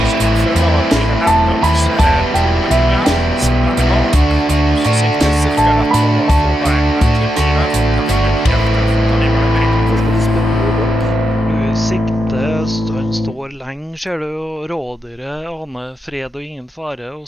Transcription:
Already playing: A2 E3 A3 C4 E4
0.20 A1 A2 E3 A3 C4 E4, closed hi-hat
0.55 E2 A2 E3 A3 C4 E4, closed hi-hat
0.91 A1 A2 E3 A3 C4 E4, snare, closed hi-hat
1.26 E1 A5, closed hi-hat
1.62 D#2 A2 E3 A3 C4 E4 B5, closed hi-hat
1.98 E1 E2 B2 E3 G3 B3 E4 A5, kick, closed hi-hat
2.34 E1 E2 B2 E3 G3 B3 E4 G5, closed hi-hat
2.70 B1 E2 B2 E3 G3 B3 E4 E5, closed hi-hat
3.05 E1 E2 B2 E3 G3 B3 E4 G5, snare, closed hi-hat
3.42 B1, closed hi-hat
3.77 B1 E2 B2 E3 G3 B3 E4, closed hi-hat
4.13 D2 D3 A3 D4 F#4, kick, closed hi-hat
4.49 D2 D3 A3 D4 F#4, closed hi-hat
4.84 A2 D3 A3 D4 F#4, closed hi-hat
5.20 D2 D3 A3 D4 F#4, snare, closed hi-hat
5.57 A1 A5, closed hi-hat
5.91 A2 D3 A3 D4 F#4 B5, closed hi-hat
6.28 D2 D3 A3 D4 F#4 A5, kick, closed hi-hat
6.65 D2 D3 A3 D4 F#4, closed hi-hat
7.01 A2 D3 A3 D4 F#4, kick, closed hi-hat
7.36 D2 D3 A3 D4 F#4, cross-stick, closed hi-hat
7.74 A1, closed hi-hat
8.08 G1 D3 A3 D4 F#4, closed hi-hat
8.44 A1 A2 E3 A3 C4 E4, kick, ride

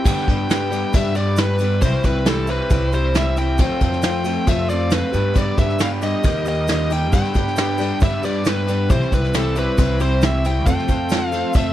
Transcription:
0.04 G2 D3 G3 B3 D4 G4 B4 G5, kick, crash, shaker
0.18 snare
0.27 G2 G3 B3 D4 G4, kick, crash
0.48 G3 B3 D4 G4, snare, crash, shaker
0.71 G2 D3 G3 B3 D4 G4, crash, shaker
0.93 G2 D3 G3 B3 D4 G4 E5, kick, crash, shaker
1.15 G2 D3 G3 B3 D4 G4 D5, crash, shaker
1.36 G3 B3 D4 G4 B4, snare, crash, shaker
1.58 G3 B3 D4 G4, crash, shaker
1.81 C2 C3 E3 G3 C4 E4 G4 C5, kick, crash, shaker
2.03 C2 G3 C4 E4 B4, kick, crash, shaker
2.25 E3 G3 C4 E4 A4, snare, crash, shaker
2.47 C3 E3 G3 C4 E4 B4, crash, shaker
2.69 C2 C3 E3 G3 C4 E4, kick, crash, shaker
2.92 C3 E3 G3 C4 E4 C5, crash, shaker
3.14 E3 G3 C4 E4 E5, snare, crash, shaker
3.37 G3 C4 E4 G5, crash, shaker
3.58 F2 C3 F3 A3 C4 F4 A4 C5 G5, kick, crash, shaker
3.81 F2 F3 A3 C4 F4, kick, crash, shaker
3.93 snare
4.02 F3 A3 C4 F4, snare, crash, shaker
4.24 F2 C3 F3 A3 C4 F4, crash, shaker
4.47 F2 C3 F3 A3 C4 F4 E5, kick, crash, shaker
4.69 F2 C3 F3 A3 C4 F4 D5, crash, shaker
4.91 F3 A3 C4 F4 B4, snare, crash, shaker
5.13 G2 D3 G3 B3 D4 G4 B4, crash, shaker
5.34 G2 D3 G3 B3 D4 G4, kick, crash, shaker
5.38 D5
5.56 G2 G3 B3 D4 G4 E5, kick, crash, shaker
5.70 snare
5.78 G3 B3 D4 G4 F5, snare, crash, shaker
6.01 G2 D3 G3 B3 D4 G4 D#5, crash, shaker
6.23 D#2 D#3 G3 A#3 D#4 G4 A#4, kick, crash, shaker
6.45 D#3 G3 A#3 D#4 G4 D#5, crash, shaker
6.68 G3 A#3 D#4 G4, snare, crash, shaker
6.72 D#5
6.90 A#3 D#4 G4 G5, crash, shaker
7.12 G2 D3 G3 B3 D4 G4 B4 G5, kick, crash, shaker
7.25 snare
7.34 G2 G3 B3 D4 G4, kick, crash, shaker
7.48 snare
7.56 G3 B3 D4 G4, snare, crash, shaker
7.78 G2 D3 G3 B3 D4 G4, crash, shaker
8.00 G2 D3 G3 B3 D4 G4 E5, kick, crash, shaker
8.22 G2 D3 G3 B3 D4 G4 D5, crash, shaker
8.44 G3 B3 D4 G4, snare, crash, shaker
8.48 B4
8.67 G3 B3 D4 G4, crash, shaker
8.89 C2 C3 E3 G3 C4 E4 G4 C5, kick, crash, shaker
9.02 snare
9.11 C2 G3 C4 E4 G4 B4, kick, crash, shaker
9.24 snare
9.34 E3 G3 C4 E4 G4 A4, snare, crash, shaker
9.56 C3 G3 C4 E4 G4 B4, crash, shaker
9.78 C2 C3 E3 G3 C4 E4 G4, kick, crash, shaker
9.99 C3 G3 C4 E4 G4 C5, crash, shaker
10.21 E3 G3 C4 E4 G4 E5, snare, crash, shaker
10.44 G3 C4 E4 G4 G5, crash, shaker
10.66 F2 C3 F3 A3 C4 F4 A4 C5 G5, kick, crash, shaker
10.79 snare
10.88 F2 F3 A3 C4 F4 A4, kick, crash, shaker
11.09 F3 A3 C4 F4 A4, snare, crash, shaker
11.27 F5
11.32 F3 A3 C4 F4 A4, crash, shaker
11.53 F2 C3 F3 A3 C4 F4 A4 E5, kick, crash, shaker

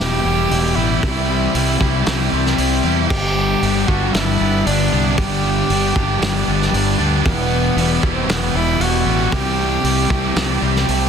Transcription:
Already playing: B3 E4 G4
0.00 E1 E2 B2 E3 G3 E4 G4, snare
0.24 E1 B2 E3 G3 B3 E4 G4
0.51 E1 E2 B2 E3 E4, open hi-hat
0.76 A1 B2 E3 G3 B3 E4 G4
0.80 E3
1.02 C2 C3 E3 G3 C4 E4 G4, kick, open hi-hat
1.28 G3 C4
1.54 C2 C3 E3 G3 C4 E4 G4, open hi-hat
1.80 C2 G3 C4 E4 G4, kick
2.05 C2 C3 E3 G3 C4 E4 G4, snare, open hi-hat
2.32 C2 G3 C4 E4 G4
2.46 snare
2.58 C2 C3 G3 C4 E4, open hi-hat
2.84 E2 G3 C4 E4 G4
3.09 G1 G2 D3 G3 B3 D4 G4, kick, crash
3.36 D3 G3 B3
3.61 G1 G2 D3 G3 B3 D4 G4, open hi-hat
3.87 G1 D3 G3 B3 D4 F#4 G4, kick
4.13 G1 G2 D3 G3 B3 D4 E4 G4, snare, open hi-hat
4.39 G1 D3 G3 B3 D4 G4
4.66 G1 G2 D3 G3 D4, open hi-hat
4.92 C2 D3 G3 B3 D4 G4
5.17 G1 G2 D3 G3 B3 D4 G4, kick, open hi-hat
5.43 D3 G3 B3
5.69 G1 G2 D3 G3 B3 D4 G4, open hi-hat
5.95 G1 D3 G3 B3 D4 G4, kick
6.21 G1 G2 D3 G3 B3 D4 G4, snare, open hi-hat
6.47 G1 D3 G3 B3 D4 G4
6.62 snare
6.73 G1 G2 D3 G3 D4, open hi-hat
6.99 D2 D3 G3 B3 D4 G4
7.25 E1 E2 B2 E3 G3 B3 G4, kick, open hi-hat
7.52 B2 E3 B3
7.76 E1 E2 B2 E3 G3 B3 G4, open hi-hat
8.01 E1 B2 E3 G3 B3 E4 G4, kick
8.13 C4
8.28 E1 E2 B2 E3 G3 B3 G4, snare, open hi-hat
8.54 E1 B2 E3 G3 B3 E4 G4
8.79 E1 E2 B2 E3 E4 F#4, open hi-hat
9.06 A1 B2 E3 G3 B3 G4
9.32 C2 C3 E3 G3 C4 G4, kick, open hi-hat
9.59 G3 A3 C4
9.84 C2 C3 E3 G3 C4 G4, open hi-hat
10.10 C2 G3 A3 C4 G4, kick
10.36 C2 C3 E3 G3 C4 G4, snare, open hi-hat
10.62 C2 G3 C4 G4
10.76 snare
10.88 C2 C3 G3 A3 C4, open hi-hat

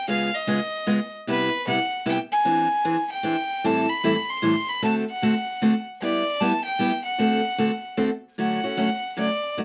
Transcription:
0.08 C#3 G#3 B3 F4 G#4 F5
0.35 D#5
0.47 C#3 G#3 B3 F4 G#4
0.87 C#3 G#3 B3 F4 G#4
1.27 C3 G3 B3 E4 G4 B4
1.67 C3 G3 B3 E4 G4 F#5
2.06 C3 G3 B3 E4 G4 G5
2.32 G#5
2.45 E3 C4 D4 G#4
2.85 E3 C4 D4 G#4
3.12 G5
3.23 E3 C4 D4 G#4
3.64 A2 E3 G3 C4 E4 A4 A5
3.90 B5
4.04 A2 E3 G3 C4 E4 A4
4.29 C6
4.42 A2 E3 G3 C4 E4 A4
4.69 B5
4.82 D3 A3 C4 F#4 A4 A5
5.10 F#5
5.22 D3 A3 C4 F#4 A4
5.62 D3 A3 C4 F#4 A4
6.02 G3 B3 E4 G4 D5
6.40 G3 B3 E4 G4 A5
6.65 G5
6.79 G3 B3 E4 G4
7.05 F#5
7.19 D3 A3 C4 F#4 A4
7.58 D3 A3 C4 F#4 A4
7.97 D3 A3 C4 F#4 A4
8.38 D3 F#3 A3 C#4 F#4 F#5
8.64 A3 C#4 F#4
8.77 D3 F#3 A3 C#4 F#4
9.17 D3 F#3 A3 C#4 F#4 D5
9.57 B2 F#3 A3 D#4 F#4

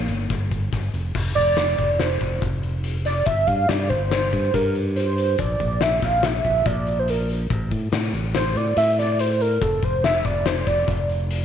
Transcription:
Already playing: A#3
0.08 G1, closed hi-hat
0.30 G1, kick, snare, closed hi-hat
0.51 kick, closed hi-hat
0.72 G1, kick, snare, closed hi-hat
0.94 F1, closed hi-hat
1.15 F1, kick, crash
1.35 F1 D5, kick, closed hi-hat
1.57 snare, closed hi-hat
1.78 F1, kick, closed hi-hat
1.92 D5
1.99 C5, snare, closed hi-hat
2.21 F1, kick, closed hi-hat
2.42 F1, kick, closed hi-hat
2.63 closed hi-hat
2.84 closed hi-hat
3.05 D5, snare, closed hi-hat
3.26 G1 E5, kick, closed hi-hat
3.47 G2 F5, kick, closed hi-hat
3.68 G2 D5, snare, closed hi-hat
3.89 G1 C5, kick, closed hi-hat
4.12 snare, closed hi-hat
4.33 G2, kick, closed hi-hat
4.54 G2 A#4, kick, closed hi-hat
4.75 closed hi-hat
4.96 C5, closed hi-hat
5.18 closed hi-hat
5.38 A#1 D5, kick, closed hi-hat
5.60 A#1, kick, closed hi-hat
5.81 E5, snare, closed hi-hat
6.02 A#1 F5, kick, snare, closed hi-hat
6.23 E5, snare, closed hi-hat
6.44 A#1, kick, closed hi-hat
6.66 A#1 D5, kick, closed hi-hat
6.87 closed hi-hat
6.99 C5
7.08 A#4, closed hi-hat
7.29 closed hi-hat
7.50 A1, kick, closed hi-hat
7.71 A2, kick, closed hi-hat
7.92 A2, snare, closed hi-hat
8.13 A1, closed hi-hat
8.35 C5, snare, closed hi-hat
8.55 A2 D5, closed hi-hat
8.77 A2 E5, closed hi-hat
8.98 D5, snare, closed hi-hat
9.19 C5, closed hi-hat
9.41 A#4, closed hi-hat
9.61 F1 A4, kick, closed hi-hat
9.83 F1 C5, kick, closed hi-hat
10.04 E5, snare, closed hi-hat
10.25 F1 D5, kick, closed hi-hat
10.46 C5, snare, closed hi-hat
10.67 F1 D5, kick, snare, closed hi-hat
10.88 F1, kick, closed hi-hat
11.09 closed hi-hat
11.31 closed hi-hat

